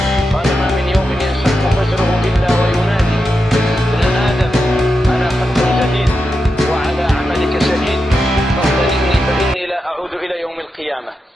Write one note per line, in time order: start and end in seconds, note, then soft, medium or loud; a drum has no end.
0.00 0.38 C2 loud
0.00 0.18 C3 medium
0.00 0.19 E3 medium
0.00 0.19 G3 medium
0.00 0.19 D4 medium
0.00 0.17 G4 loud
0.18 0.44 G3 soft
0.18 0.44 D4 medium
0.18 0.44 G4 medium
0.18 kick medium
0.18 ride medium
0.31 kick medium
0.44 0.66 C2 medium
0.44 0.70 C3 loud
0.44 0.70 E3 medium
0.44 0.70 G3 medium
0.44 0.69 D4 medium
0.44 0.68 G4 loud
0.44 snare loud
0.44 ride loud
0.69 0.92 C2 medium
0.69 0.94 G3 soft
0.69 0.95 D4 soft
0.69 0.95 G4 medium
0.69 ride medium
0.94 1.17 C2 loud
0.94 1.20 E3 medium
0.94 1.21 G3 medium
0.94 1.20 D4 medium
0.94 1.18 G4 medium
0.94 kick loud
0.94 ride loud
1.19 1.43 C2 medium
1.19 1.45 G3 soft
1.19 1.45 D4 medium
1.19 1.46 G4 medium
1.19 ride medium
1.45 1.68 G#1 loud
1.45 1.71 C3 medium
1.45 1.71 E3 medium
1.45 1.72 G3 medium
1.45 1.72 D4 medium
1.45 1.71 G4 medium
1.45 snare loud
1.45 ride loud
1.59 snare soft
1.71 1.94 A1 medium
1.71 1.97 A3 medium
1.71 1.97 C#4 medium
1.71 1.97 A4 medium
1.71 kick loud
1.71 ride medium
1.97 2.42 A1 loud
1.97 2.23 A2 medium
1.97 2.23 E3 medium
1.97 2.23 A3 loud
1.97 2.24 C#4 medium
1.97 2.21 A4 medium
1.97 ride loud
2.22 2.48 A3 medium
2.22 2.49 C#4 medium
2.22 2.48 A4 medium
2.22 ride medium
2.36 kick loud
2.48 2.71 A1 loud
2.48 2.74 A2 medium
2.48 2.74 E3 medium
2.48 2.75 A3 medium
2.48 2.75 C#4 medium
2.48 2.73 A4 loud
2.48 snare loud
2.48 ride medium
2.74 2.97 A1 loud
2.74 3.00 A3 soft
2.74 3.01 C#4 medium
2.74 3.00 A4 medium
2.74 ride medium
2.99 3.22 A1 loud
2.99 3.26 E3 medium
2.99 3.26 A3 medium
2.99 3.26 C#4 medium
2.99 3.24 A4 medium
2.99 kick loud
2.99 ride loud
3.25 3.48 A1 medium
3.25 3.52 A3 medium
3.25 3.52 C#4 medium
3.25 3.51 A4 medium
3.25 ride medium
3.51 3.73 A1 loud
3.51 3.77 A2 medium
3.51 3.77 E3 medium
3.51 3.77 A3 medium
3.51 3.77 C#4 medium
3.51 3.75 A4 loud
3.51 snare loud
3.51 ride loud
3.65 snare soft
3.76 3.99 A#1 medium
3.76 4.03 A3 medium
3.76 4.03 C#4 medium
3.76 4.02 A4 medium
3.76 ride medium
4.02 4.47 B1 loud
4.02 4.27 B2 medium
4.02 4.28 F#3 loud
4.02 4.28 B3 medium
4.02 4.28 D4 medium
4.02 4.26 F#4 loud
4.02 kick loud
4.02 ride loud
4.27 4.53 B3 soft
4.27 4.54 D4 medium
4.27 4.53 F#4 medium
4.27 kick medium
4.27 ride medium
4.41 kick medium
4.53 4.76 B1 loud
4.53 4.79 B2 loud
4.53 4.79 F#3 medium
4.53 4.79 B3 loud
4.53 4.79 D4 loud
4.53 4.77 F#4 loud
4.53 snare loud
4.53 ride loud
4.79 5.01 B1 medium
4.79 5.04 B3 soft
4.79 5.05 D4 medium
4.79 5.04 F#4 medium
4.79 ride medium
5.04 5.27 B1 loud
5.04 5.30 F#3 medium
5.04 5.30 B3 medium
5.04 5.31 D4 medium
5.04 5.30 F#4 medium
5.04 kick loud
5.04 ride loud
5.30 5.52 B1 medium
5.30 5.57 D4 medium
5.30 5.56 F#4 medium
5.30 ride medium
5.34 5.56 B3 soft
5.55 5.78 B1 loud
5.55 5.82 B2 medium
5.55 5.82 F#3 loud
5.55 5.82 B3 loud
5.55 5.82 D4 medium
5.55 5.80 F#4 loud
5.55 snare loud
5.55 ride loud
5.81 6.04 B1 loud
5.81 6.08 B3 medium
5.81 6.08 D4 medium
5.81 6.07 F#4 medium
5.81 ride medium
6.07 6.52 D2 medium
6.07 6.33 D3 medium
6.07 6.33 A3 medium
6.07 6.33 E4 loud
6.07 6.31 F#4 loud
6.07 kick loud
6.07 ride loud
6.32 6.57 A3 medium
6.32 6.57 E4 medium
6.32 6.58 F#4 medium
6.32 ride medium
6.45 kick loud
6.57 6.81 D2 loud
6.57 6.83 D3 medium
6.57 6.83 A3 medium
6.57 6.84 E4 loud
6.57 6.82 F#4 loud
6.57 snare loud
6.57 ride loud
6.83 7.06 D2 medium
6.83 7.09 A3 soft
6.83 7.10 E4 medium
6.83 7.09 F#4 medium
6.83 ride medium
7.09 7.32 D2 loud
7.09 7.34 D3 medium
7.09 7.35 A3 medium
7.09 7.35 E4 medium
7.09 7.33 F#4 medium
7.09 kick loud
7.09 ride medium
7.34 7.58 D2 loud
7.34 7.60 A3 soft
7.34 7.60 E4 medium
7.34 7.60 F#4 medium
7.34 ride medium
7.60 7.83 D2 medium
7.60 7.86 D3 medium
7.60 7.86 A3 medium
7.60 7.86 E4 loud
7.60 7.84 F#4 medium
7.60 snare loud
7.60 ride loud
7.74 snare soft
7.85 8.13 D2 medium
7.85 8.12 A3 medium
7.85 8.12 E4 medium
7.85 8.11 F#4 medium
7.85 ride medium
8.11 8.57 C2 medium
8.11 8.60 C3 medium
8.11 8.37 C3 medium
8.11 8.62 E3 loud
8.11 8.37 E3 medium
8.11 8.38 G3 medium
8.11 8.38 G3 loud
8.11 8.36 C4 loud
8.11 8.37 D4 medium
8.11 8.35 E4 loud
8.11 8.35 G4 loud
8.11 kick loud
8.11 crash loud
8.36 8.62 G3 medium
8.36 8.61 G3 medium
8.36 8.63 C4 medium
8.36 8.62 D4 medium
8.36 8.64 E4 medium
8.36 8.62 G4 medium
8.36 kick medium
8.36 ride medium
8.50 kick medium
8.61 8.86 C2 loud
8.61 8.88 C3 medium
8.61 9.13 C3 medium
8.61 8.88 E3 medium
8.61 9.12 E3 loud
8.61 8.88 G3 loud
8.61 8.89 G3 loud
8.61 8.87 C4 medium
8.61 8.88 D4 medium
8.61 8.87 E4 loud
8.61 8.86 G4 loud
8.61 snare loud
8.61 ride loud
8.87 9.12 C2 medium
8.87 9.12 G3 soft
8.87 9.12 G3 medium
8.87 9.13 C4 medium
8.87 9.13 D4 soft
8.87 9.14 E4 medium
8.87 9.13 G4 medium
8.87 ride medium
9.12 9.36 C2 loud
9.12 9.39 E3 medium
9.12 9.39 G3 medium
9.12 9.38 C4 medium
9.12 9.38 D4 medium
9.12 9.37 E4 medium
9.12 9.36 G4 medium
9.12 kick loud
9.12 ride loud
9.37 9.54 C2 medium
9.37 9.54 E3 medium
9.37 9.54 G3 medium
9.37 9.54 C4 medium
9.37 9.54 D4 medium
9.37 9.54 E4 medium
9.37 9.54 G4 medium
9.37 ride medium
9.41 9.54 C3 medium